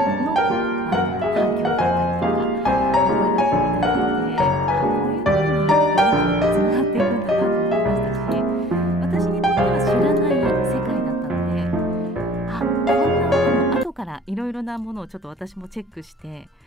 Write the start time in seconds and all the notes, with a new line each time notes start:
Already playing: C#5 A5
0.06 G2
0.36 A#4 G5
0.50 G3 A#3 F4
0.92 F#2 A#4 F#5
1.22 G#4 E5
1.35 G#3 A#3 E4 F#4 D#5
1.65 A#4 F#5
1.79 F2 C5 G#5
2.21 G#3 A#3 D#4 F4 G4 G#4 F5
2.65 C2 C3 C5 G#5
2.94 C#5 A#5
3.08 G#3 A#3 D#4 F4 G4
3.38 C#5 G#5
3.52 A#1 D3
3.83 A#4 F#5
3.94 G#3 A#3 D4 F#4
4.38 F#1 C#5 A#5
4.68 B4 G#5
4.82 G#3 A#3 D4 F#4
5.26 D#2 G3 G4 D5
5.68 G3 D4 D#4 D5 A#5
5.98 A#4 G5
6.12 A#1 D3
6.42 G4 D#5
6.55 G3 D4 D#4
6.97 G2 F4 C#5
7.29 G4 D#5
7.41 G3 A#3 F4
7.71 G#4 E5
7.85 C2
8.28 G#3 A#3 C4 E4
8.71 F2 F3
9.14 F3 G3 G#3 D#4
9.44 G5
9.57 C2 G#4 C5 F5
9.87 G4 G#4 D#5
9.99 F3 G3 G#3 D#4
10.31 C#5
10.42 C2 D#4 F#4 C5
10.87 A#3 C4 D#4
11.30 F2
11.73 F3 A3 D#4
12.16 A#1
12.60 G#3 A#3 C4 C#4
12.87 G#4 C#5 F5
13.04 F1 F2
13.32 F4 G#4 C#5
13.45 G#3 A#3 C4 C#4
13.76 C5